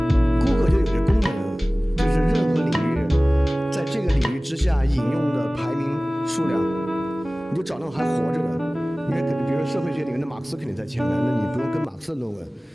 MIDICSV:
0, 0, Header, 1, 5, 480
1, 0, Start_track
1, 0, Tempo, 750000
1, 1267, Time_signature, 4, 2, 24, 8
1, 7581, End_track
2, 0, Start_track
2, 0, Title_t, "Tenor saxophone"
2, 0, Program_c, 0, 66
2, 0, Note_on_c, 0, 64, 84
2, 525, Note_off_c, 0, 64, 0
2, 547, Note_on_c, 0, 64, 70
2, 763, Note_off_c, 0, 64, 0
2, 786, Note_on_c, 0, 61, 72
2, 1002, Note_off_c, 0, 61, 0
2, 1274, Note_on_c, 0, 59, 81
2, 1629, Note_off_c, 0, 59, 0
2, 1651, Note_on_c, 0, 62, 65
2, 1738, Note_off_c, 0, 62, 0
2, 1752, Note_on_c, 0, 64, 81
2, 1877, Note_off_c, 0, 64, 0
2, 1892, Note_on_c, 0, 62, 65
2, 1979, Note_off_c, 0, 62, 0
2, 1988, Note_on_c, 0, 61, 77
2, 2823, Note_off_c, 0, 61, 0
2, 3187, Note_on_c, 0, 62, 74
2, 3571, Note_on_c, 0, 64, 71
2, 3581, Note_off_c, 0, 62, 0
2, 4363, Note_off_c, 0, 64, 0
2, 4393, Note_on_c, 0, 64, 64
2, 4607, Note_off_c, 0, 64, 0
2, 4637, Note_on_c, 0, 61, 66
2, 4848, Note_off_c, 0, 61, 0
2, 5116, Note_on_c, 0, 59, 79
2, 5470, Note_off_c, 0, 59, 0
2, 5498, Note_on_c, 0, 62, 72
2, 5582, Note_off_c, 0, 62, 0
2, 5599, Note_on_c, 0, 64, 64
2, 5721, Note_off_c, 0, 64, 0
2, 5740, Note_on_c, 0, 62, 63
2, 5824, Note_off_c, 0, 62, 0
2, 5835, Note_on_c, 0, 61, 76
2, 6667, Note_off_c, 0, 61, 0
2, 7038, Note_on_c, 0, 62, 81
2, 7413, Note_on_c, 0, 64, 73
2, 7423, Note_off_c, 0, 62, 0
2, 7581, Note_off_c, 0, 64, 0
2, 7581, End_track
3, 0, Start_track
3, 0, Title_t, "Tine electric piano"
3, 0, Program_c, 1, 4
3, 0, Control_c, 1, 64, 127
3, 0, Note_on_c, 1, 47, 71
3, 0, Note_on_c, 1, 59, 64
3, 0, Note_on_c, 1, 62, 67
3, 0, Note_on_c, 1, 69, 67
3, 0, Note_on_c, 1, 73, 74
3, 55, Note_off_c, 1, 47, 0
3, 55, Note_on_c, 1, 47, 74
3, 65, Note_off_c, 1, 59, 0
3, 65, Note_on_c, 1, 59, 66
3, 74, Note_off_c, 1, 62, 0
3, 74, Note_on_c, 1, 62, 72
3, 84, Note_off_c, 1, 69, 0
3, 84, Note_on_c, 1, 69, 66
3, 92, Note_off_c, 1, 73, 0
3, 92, Note_on_c, 1, 73, 82
3, 289, Note_on_c, 1, 54, 83
3, 298, Note_on_c, 1, 61, 78
3, 301, Note_off_c, 1, 47, 0
3, 306, Note_off_c, 1, 59, 0
3, 308, Note_on_c, 1, 64, 79
3, 310, Note_off_c, 1, 62, 0
3, 315, Note_off_c, 1, 69, 0
3, 316, Control_c, 1, 64, 0
3, 316, Note_on_c, 1, 68, 76
3, 319, Note_off_c, 1, 73, 0
3, 325, Note_on_c, 1, 70, 101
3, 411, Control_c, 1, 64, 127
3, 1075, Note_off_c, 1, 54, 0
3, 1079, Note_off_c, 1, 61, 0
3, 1084, Note_off_c, 1, 64, 0
3, 1088, Note_off_c, 1, 68, 0
3, 1092, Note_off_c, 1, 70, 0
3, 1256, Note_on_c, 1, 52, 69
3, 1268, Note_on_c, 1, 59, 64
3, 1275, Note_on_c, 1, 62, 64
3, 1276, Control_c, 1, 64, 0
3, 1284, Note_on_c, 1, 66, 70
3, 1294, Note_on_c, 1, 68, 82
3, 1387, Control_c, 1, 64, 127
3, 1424, Note_off_c, 1, 52, 0
3, 1430, Note_off_c, 1, 59, 0
3, 1433, Note_off_c, 1, 62, 0
3, 1438, Note_off_c, 1, 66, 0
3, 1443, Note_off_c, 1, 68, 0
3, 1492, Note_on_c, 1, 52, 67
3, 1501, Note_on_c, 1, 59, 64
3, 1511, Note_on_c, 1, 62, 68
3, 1521, Note_on_c, 1, 66, 66
3, 1531, Note_on_c, 1, 71, 83
3, 1800, Note_off_c, 1, 52, 0
3, 1805, Note_off_c, 1, 59, 0
3, 1810, Note_off_c, 1, 62, 0
3, 1815, Note_off_c, 1, 66, 0
3, 1820, Note_off_c, 1, 71, 0
3, 1975, Note_on_c, 1, 49, 75
3, 1984, Note_on_c, 1, 61, 70
3, 1992, Note_on_c, 1, 64, 72
3, 1995, Control_c, 1, 64, 0
3, 2002, Note_on_c, 1, 68, 78
3, 2010, Note_on_c, 1, 71, 77
3, 2118, Control_c, 1, 64, 127
3, 2757, Note_off_c, 1, 49, 0
3, 2762, Note_off_c, 1, 61, 0
3, 2766, Note_off_c, 1, 64, 0
3, 2771, Note_off_c, 1, 68, 0
3, 2775, Note_off_c, 1, 71, 0
3, 3158, Note_on_c, 1, 47, 58
3, 3175, Note_on_c, 1, 59, 52
3, 3193, Note_on_c, 1, 62, 47
3, 3195, Control_c, 1, 64, 0
3, 3211, Note_on_c, 1, 69, 51
3, 3231, Note_on_c, 1, 71, 52
3, 3258, Note_off_c, 1, 71, 0
3, 3273, Note_on_c, 1, 73, 59
3, 3322, Control_c, 1, 64, 127
3, 4113, Note_off_c, 1, 47, 0
3, 4116, Note_on_c, 1, 54, 65
3, 4121, Note_off_c, 1, 59, 0
3, 4131, Note_off_c, 1, 62, 0
3, 4136, Note_on_c, 1, 61, 58
3, 4140, Note_off_c, 1, 69, 0
3, 4154, Note_on_c, 1, 64, 57
3, 4156, Control_c, 1, 64, 0
3, 4172, Note_off_c, 1, 73, 0
3, 4172, Note_on_c, 1, 68, 62
3, 4192, Note_on_c, 1, 70, 66
3, 4284, Control_c, 1, 64, 127
3, 5072, Note_off_c, 1, 54, 0
3, 5082, Note_off_c, 1, 61, 0
3, 5091, Note_off_c, 1, 64, 0
3, 5100, Note_off_c, 1, 68, 0
3, 5100, Note_on_c, 1, 52, 60
3, 5111, Note_off_c, 1, 70, 0
3, 5111, Note_on_c, 1, 59, 48
3, 5115, Control_c, 1, 64, 0
3, 5119, Note_on_c, 1, 62, 52
3, 5128, Note_on_c, 1, 66, 51
3, 5137, Note_on_c, 1, 68, 65
3, 5220, Control_c, 1, 64, 127
3, 5803, Note_on_c, 1, 49, 60
3, 5813, Note_off_c, 1, 59, 0
3, 5821, Note_on_c, 1, 59, 61
3, 5823, Note_off_c, 1, 52, 0
3, 5833, Note_off_c, 1, 62, 0
3, 5836, Control_c, 1, 64, 0
3, 5837, Note_off_c, 1, 66, 0
3, 5839, Note_on_c, 1, 64, 52
3, 5842, Note_off_c, 1, 68, 0
3, 5858, Note_on_c, 1, 68, 55
3, 5877, Note_on_c, 1, 73, 73
3, 5957, Control_c, 1, 64, 127
3, 6991, Note_off_c, 1, 49, 0
3, 6999, Note_on_c, 1, 47, 60
3, 7000, Note_off_c, 1, 59, 0
3, 7009, Note_off_c, 1, 64, 0
3, 7018, Note_on_c, 1, 59, 57
3, 7019, Note_off_c, 1, 68, 0
3, 7029, Note_off_c, 1, 73, 0
3, 7036, Control_c, 1, 64, 0
3, 7038, Note_on_c, 1, 62, 57
3, 7054, Note_on_c, 1, 69, 52
3, 7073, Note_on_c, 1, 71, 50
3, 7099, Note_off_c, 1, 71, 0
3, 7116, Note_on_c, 1, 73, 64
3, 7151, Control_c, 1, 64, 127
3, 7581, Note_off_c, 1, 47, 0
3, 7581, Note_off_c, 1, 59, 0
3, 7581, Note_off_c, 1, 62, 0
3, 7581, Note_off_c, 1, 69, 0
3, 7581, Note_off_c, 1, 73, 0
3, 7581, End_track
4, 0, Start_track
4, 0, Title_t, "Sub bass"
4, 0, Program_c, 2, 38
4, 67, Note_on_c, 2, 33, 85
4, 285, Note_off_c, 2, 33, 0
4, 307, Note_on_c, 2, 30, 96
4, 663, Note_off_c, 2, 30, 0
4, 695, Note_on_c, 2, 28, 70
4, 782, Note_off_c, 2, 28, 0
4, 1029, Note_on_c, 2, 27, 100
4, 1246, Note_off_c, 2, 27, 0
4, 1270, Note_on_c, 2, 28, 109
4, 1486, Note_off_c, 2, 28, 0
4, 1889, Note_on_c, 2, 37, 41
4, 1928, Note_off_c, 2, 37, 0
4, 1990, Note_on_c, 2, 37, 90
4, 2206, Note_off_c, 2, 37, 0
4, 2607, Note_on_c, 2, 33, 84
4, 2697, Note_off_c, 2, 33, 0
4, 2946, Note_on_c, 2, 34, 96
4, 3164, Note_off_c, 2, 34, 0
4, 7581, End_track
5, 0, Start_track
5, 0, Title_t, "Drums"
5, 62, Note_on_c, 9, 42, 52
5, 65, Note_on_c, 9, 36, 84
5, 126, Note_off_c, 9, 42, 0
5, 129, Note_off_c, 9, 36, 0
5, 299, Note_on_c, 9, 42, 74
5, 363, Note_off_c, 9, 42, 0
5, 437, Note_on_c, 9, 36, 91
5, 501, Note_off_c, 9, 36, 0
5, 551, Note_on_c, 9, 42, 54
5, 615, Note_off_c, 9, 42, 0
5, 693, Note_on_c, 9, 36, 91
5, 705, Note_on_c, 9, 37, 37
5, 757, Note_off_c, 9, 36, 0
5, 769, Note_off_c, 9, 37, 0
5, 781, Note_on_c, 9, 42, 66
5, 792, Note_on_c, 9, 26, 74
5, 803, Note_on_c, 9, 37, 104
5, 845, Note_off_c, 9, 42, 0
5, 856, Note_off_c, 9, 26, 0
5, 867, Note_off_c, 9, 37, 0
5, 1019, Note_on_c, 9, 42, 62
5, 1083, Note_off_c, 9, 42, 0
5, 1267, Note_on_c, 9, 42, 82
5, 1331, Note_off_c, 9, 42, 0
5, 1504, Note_on_c, 9, 42, 60
5, 1568, Note_off_c, 9, 42, 0
5, 1637, Note_on_c, 9, 42, 38
5, 1701, Note_off_c, 9, 42, 0
5, 1744, Note_on_c, 9, 42, 91
5, 1745, Note_on_c, 9, 26, 56
5, 1760, Note_on_c, 9, 37, 113
5, 1808, Note_off_c, 9, 42, 0
5, 1809, Note_off_c, 9, 26, 0
5, 1824, Note_off_c, 9, 37, 0
5, 1984, Note_on_c, 9, 42, 60
5, 2048, Note_off_c, 9, 42, 0
5, 2219, Note_on_c, 9, 42, 67
5, 2283, Note_off_c, 9, 42, 0
5, 2476, Note_on_c, 9, 42, 59
5, 2540, Note_off_c, 9, 42, 0
5, 2620, Note_on_c, 9, 42, 48
5, 2627, Note_on_c, 9, 37, 35
5, 2684, Note_off_c, 9, 42, 0
5, 2691, Note_off_c, 9, 37, 0
5, 2697, Note_on_c, 9, 42, 65
5, 2710, Note_on_c, 9, 26, 71
5, 2719, Note_on_c, 9, 37, 102
5, 2761, Note_off_c, 9, 42, 0
5, 2774, Note_off_c, 9, 26, 0
5, 2783, Note_off_c, 9, 37, 0
5, 2937, Note_on_c, 9, 42, 59
5, 3001, Note_off_c, 9, 42, 0
5, 7581, End_track
0, 0, End_of_file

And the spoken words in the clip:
Google 就有这功能，就是任何领域，在这个领域之下引用的排名数量，你就找那种还活着的，因为肯定比如说社会学领域的马克思肯定在前面，那你不用跟马克思的论文，